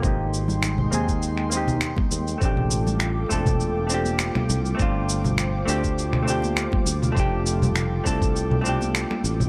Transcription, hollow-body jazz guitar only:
X:1
M:4/4
L:1/8
Q:"Swing 16ths" 1/4=101
K:Gmix
V:1 name="Hollow-body jazz guitar"
[_B,C_EG]3 [B,CE_A]2 [B,CEG]3 | [A,CDG]3 [A,CDA]2 [A,CDG]3 | [A,CDF]3 [A,CDG]2 [A,CDG]3 | [A,CDG]3 [A,CDA]2 [A,CDG]3 |]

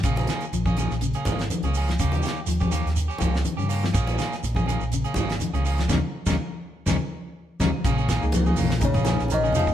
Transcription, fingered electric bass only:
X:1
M:4/4
L:1/16
Q:"Swing 16ths" 1/4=123
K:Bbdor
V:1 name="Fingered electric bass" clef=bass
B,,,2 z2 B,,,3 B,,,2 z A,,,2 z D,,3 | E,,2 z2 E,,3 E,,2 z D,,2 z G,,3 | B,,,2 z2 B,,,3 B,,,2 z A,,,2 z D,,3 | E,, z2 E,, z4 E,, z4 z E,, z |
B,,,3 D,,3 B,,,2 B,,,3 B,,,3 F,, z |]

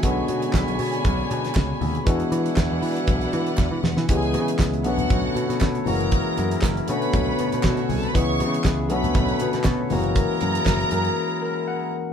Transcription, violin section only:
X:1
M:4/4
L:1/8
Q:1/4=118
K:Bdor
V:1 name="Violin section"
[Dcg]8 | [DBf]8 | [Gg]2 z [Ff]3 z [^A^a]- | [^A^a]2 z [Bb]3 (3[Dd]/2 [Ee]/2 [Ff]/2 (3[Gg]/2 [=A=a]/2 [Bb]/2 |
[cc']2 z [Bb]3 z [^A^a]- | [^A^a]6- [Aa] z |]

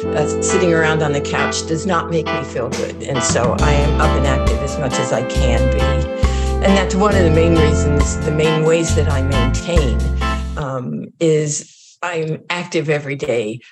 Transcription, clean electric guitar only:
X:1
M:4/4
L:1/8
Q:1/4=68
K:C
V:1 name="Clean electric guitar"
z [A,EGB] z [A,EGB] z [A,EGB] z [A,EGB] | z [G,CEA] z [G,CEA] z [G,CEA] z [G,CEA] | z [A,CEA] z [A,CEA] z [A,CEA] z [A,CEA] |]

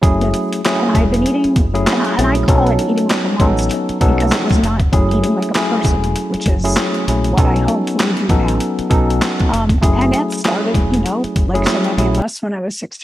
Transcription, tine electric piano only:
X:1
M:4/4
L:1/16
Q:"Swing 16ths" 1/4=98
K:F#dor
V:1 name="Tine electric piano"
[F,A,CEG]4 [F,A,CEG]6 z [F,A,CEG]3 [F,A,CEG]2 | [F,B,CDA]6 [F,B,CDA]4 [F,B,CDA]4 z2 | [F,A,CEG]4 [F,A,CEG]6 z [F,A,CEG]3 [F,A,CEG]2 | [F,B,CDA]6 [F,B,CDA]4 [F,B,CDA]4 z2 |
[F,A,CEG]4 [F,A,CEG]6 z [F,A,CEG]3 [F,A,CEG]2 |]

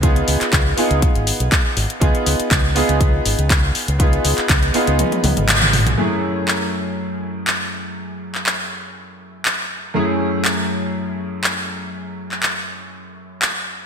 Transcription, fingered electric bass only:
X:1
M:4/4
L:1/16
Q:1/4=121
K:F#dor
V:1 name="Fingered electric bass" clef=bass
C,, z C,, z C,,2 z C,, z G,,, z B,,, z2 G,,, z | C,, z C,, z C,,2 z C,,2 z G,,, C,,3 z C,,- | C,, z C,, z C,,2 z C,, z2 C,, G,,,4 B,,, | z16 |
z16 | z16 | z16 |]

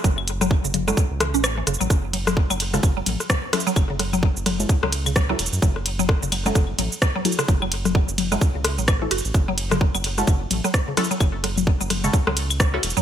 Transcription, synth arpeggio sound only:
X:1
M:4/4
L:1/16
Q:"Swing 16ths" 1/4=129
K:F#m
V:1 name="Synth arpeggio sound" clef=bass
F, z2 F, z C, C, F, z2 E, C z E, C, F, | z2 F, z2 F, z C, F, F, z2 F, z2 F, | z C, F, F, z2 F, z2 F, z C, F, F, z2 | F, z2 F, z C, F, F, z2 F, z2 F, z C, |
F, F, z2 F, z2 F, z C, z F, z E, F z | z F, z C, F, F, z2 F, z2 F, z C, F, F, | z2 F, z2 F, z C, F, F, z2 F, z2 F, |]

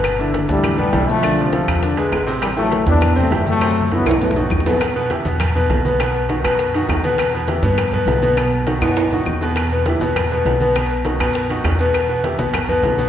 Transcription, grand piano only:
X:1
M:4/4
L:1/8
Q:1/4=202
K:Bphr
V:1 name="Grand piano"
[B,,B,B] [D,DE]2 [D,DE]2 [B,,B,B] [D,DE]2 | [D,Dd]2 [=F,=FA]2 [D,Dd] [^G,^GB]2 [C,Cc]- | [C,Cc] [E,EG]2 [E,EG]2 [C,Cc] [E,EG]2 | [C,Cc]2 [E,EF]2 [B,,B,B] [^D,^DF]2 [B,,B,B] |
[K:Em] z [B,,B,B] [E,EG] [B,,B,B]2 [B,,B,B]2 [B,,B,B] | [B,,B,B]2 [^D,^DF] [B,,B,B]2 [D,DF]2 [B,,B,B]- | [B,,B,B] [B,,B,B] [E,EG] [B,,B,B]2 [B,,B,B]2 [B,,B,B] | [B,,B,B]2 [^D,^DF] [B,,B,B]2 [D,DF]2 [B,,B,B]- |
[B,,B,B] [B,,B,B] [E,EG] [B,,B,B]2 [B,,B,B]2 [B,,B,B] | [B,,B,B]2 [^D,^DF] [B,,B,B]2 [D,DF]2 [B,,B,B]- | [B,,B,B] [B,,B,B] [E,EG] [B,,B,B]2 [B,,B,B]2 [B,,B,B] |]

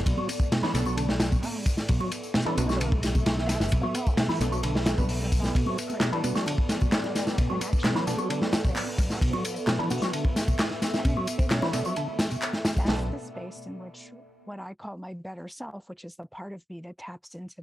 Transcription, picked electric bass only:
X:1
M:4/4
L:1/16
Q:1/4=131
K:Bm
V:1 name="Picked electric bass" clef=bass
B,,, z4 z B,,,6 z4 | B,,, z4 z B,,,6 B,,,3 F,,, | B,,, z4 z B,,,2 B,,,3 B,,,4- B,,, | z16 |
z16 | z16 | z16 | B,,,2 z12 z2 |]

